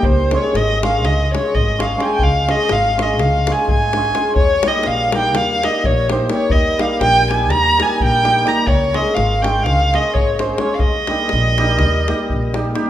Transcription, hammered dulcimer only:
\new Staff \with { instrumentName = "Hammered dulcimer" } { \time 9/8 \key ees \mixolydian \tempo 4. = 84 r8 <aes des' f' aes'>8 r8 <aes des' f' aes'>8 r8 <aes des' f' aes'>8 r8 <aes des' f' aes'>8 <aes des' f' aes'>8 | r8 <aes des' f' aes'>8 r8 <aes des' f' aes'>8 r8 <aes des' f' aes'>8 r8 <aes des' f' aes'>8 <aes des' f' aes'>8 | r8 <g bes ees' g'>8 r8 <g bes ees' g'>8 r8 <g bes ees' g'>8 r8 <g bes ees' g'>8 <g bes ees' g'>8 | r8 <g bes ees' g'>8 r8 <g bes ees' g'>8 r8 <g bes ees' g'>8 r8 <g bes ees' g'>8 <g bes ees' g'>8 |
r8 <aes des' f' aes'>8 r8 <aes des' f' aes'>8 r8 <aes des' f' aes'>8 r8 <aes des' f' aes'>8 <aes des' f' aes'>8 | r8 <g bes ees' g'>8 r8 <g bes ees' g'>8 r8 <g bes ees' g'>8 r8 <g bes ees' g'>8 <g bes ees' g'>8 | }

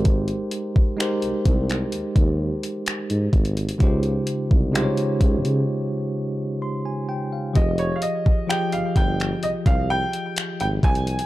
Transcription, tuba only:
\new Staff \with { instrumentName = "Tuba" } { \clef bass \time 4/4 \key f \minor \tempo 4 = 64 aes,,8 r8. c,16 c,8 ees,16 ees,8 r8 aes,16 aes,,8 | des,8 r16 c,8 r16 des,16 des16 r2 | f,,8 r8. g,,16 g,,8 c,16 c,8 r8 aes,,16 c,8 | }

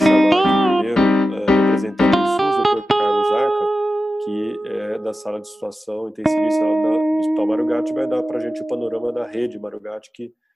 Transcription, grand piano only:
\new Staff \with { instrumentName = "Grand piano" } { \time 4/4 \key c \minor \tempo 4 = 116 <g c' ees' g'>16 r8 <g c' ees' g'>8 r8 <g c' ees' g'>8 r8 <g c' ees' g'>8 r8 <g c' ees' g'>16 | r1 | r1 | r1 |
r1 | }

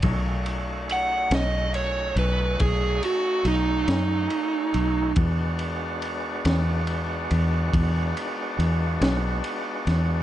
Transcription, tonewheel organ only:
\new Staff \with { instrumentName = "Tonewheel organ" } { \time 12/8 \key b \mixolydian \tempo 4. = 47 <a cis' dis' fis'>1. | <gis b d' fis'>1. | }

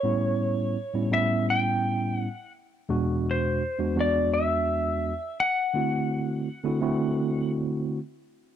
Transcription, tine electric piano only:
\new Staff \with { instrumentName = "Tine electric piano" } { \time 4/4 \key a \mixolydian \tempo 4 = 84 <a, g b cis' e'>4 r16 <a, g b cis' e'>16 <a, g b cis' e'>4. r4 | <e, b, gis d' fis'>4 r16 <e, gis b d' fis'>16 <e, gis b d' fis'>4. r4 | <d a c' e' fis'>4 r16 <d a c' e' fis'>16 <d a c' e' fis'>4. r4 | }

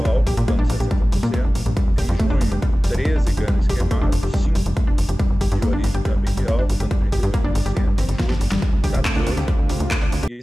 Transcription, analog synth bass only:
\new Staff \with { instrumentName = "Analog synth bass" } { \clef bass \time 4/4 \key g \minor \tempo 4 = 140 r16 bes,,16 bes,,16 bes,16 r16 bes,,16 bes,,16 bes,,16 r16 bes,,16 f,,16 bes,16 r16 f,,16 bes,,16 bes,,16 | r16 f,,16 f,,16 f,16 r16 f,,16 f,,16 f,,16 r16 f,,16 f,,16 f,,16 r16 f,,16 f,,16 f,,16 | r16 f,,16 f,,16 f,16 r16 f,,16 f,,16 f,,16 r16 f,,16 f,,16 f,,16 r16 f,,16 f,,16 f,,16 | r16 g,,16 g,,16 g,16 r16 g,,16 g,,16 g,,16 r16 g,,16 g,,16 g,,16 r16 g,,16 g,,16 g,,16 |
r16 g,,16 g,,16 g,16 r16 g,,16 g,,16 g,,16 r16 g,16 g,,16 g,,16 r16 g,,16 g,,16 g,,16 | r16 d,16 d,16 d,,16 r16 d,16 d,16 d,16 r16 d,16 d,16 d,16 r16 d,16 d,16 d,16 | }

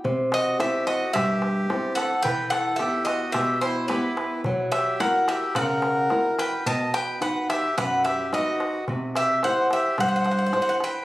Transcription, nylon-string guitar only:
\new Staff \with { instrumentName = "Nylon-string guitar" } { \time 4/4 \key c \lydian \tempo 4 = 109 c4 <c' e' a'>4 g,4 <c' e' a'>4 | e4 <b e' g'>4 b,4 <b e' g'>4 | fis4 <e' fis' ais'>4 cis4 <e' fis' ais'>4 | b,4 <dis' fis' b'>4 fis,4 <dis' fis' b'>4 |
c4 <e' g' c''>4 g,4 <e' g' c''>4 | }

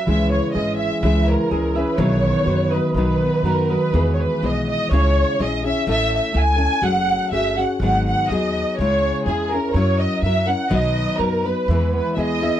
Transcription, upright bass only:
\new Staff \with { instrumentName = "Upright bass" } { \clef bass \time 2/4 \key b \major \tempo 4 = 124 cis,4 gis,,4 | cis,4 cis,4 | b,,4 fis,4 | b,,4 fis,4 |
\key e \major e,4 b,,4 | cis,4 ais,,4 | a,,4 cis,4 | fis,,4 g,,4 |
gis,,4 dis,4 | cis,4 e,4 | fis,4 fis,4 | b,,4 fis,4 |
e,4 dis,4 | }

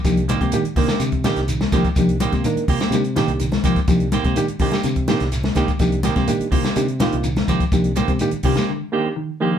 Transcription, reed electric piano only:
\new Staff \with { instrumentName = "Reed electric piano" } { \time 4/4 \key c \minor \tempo 4 = 125 <bes d' ees' g'>8 r8 <bes d' ees' g'>8 <bes d' ees' bes'>8 r8 <bes d' ees' g'>8 r8 <bes d' ees' g'>8 | <bes d' ees' g'>8 r8 <bes d' ees' bes'>8 r8 <bes d' ees' g'>8 <bes d' ees' g'>8 r4 | <bes d' ees' g'>8 r8 <bes d' ees' g'>8 <bes d' ees' g'>8 r8 <bes d' ees' g'>8 r8 <bes d' ees' g'>8 | <bes d' ees' g'>8 r8 <bes d' ees' g'>8 r8 <bes d' ees' g'>8 <bes d' ees' f'>8 r4 |
<bes d' ees' g'>8 r8 <bes d' ees' g'>8 <bes d' ees' g'>8 r8 <bes d' ees' g'>8 r8 <bes d' ees' g'>8 | }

